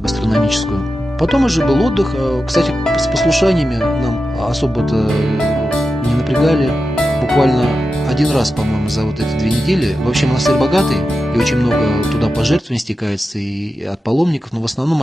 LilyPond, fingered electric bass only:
\new Staff \with { instrumentName = "Fingered electric bass" } { \clef bass \time 4/4 \key g \major \tempo 4 = 95 b,,8 b,,8 b,,8 b,,8 b,,8 b,,8 b,,8 b,,8 | b,,8 b,,8 b,,8 b,,8 b,,8 b,,8 b,,8 d,8~ | d,8 d,8 d,8 d,8 d,8 d,8 d,8 d,8 | d,8 d,8 d,8 d,8 d,8 d,8 d,8 d,8 |
d,8 d,8 d,8 d,8 d,8 d,8 d,8 d,8 | }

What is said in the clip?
гастрономическую. Потом уже был отдых. Кстати, с послушаниями нам особо-то не напрягали. Буквально один раз, по-моему, за вот эти две недели. Вообще монастырь богатый, и очень много туда пожертвований стекается и от паломников, но в основном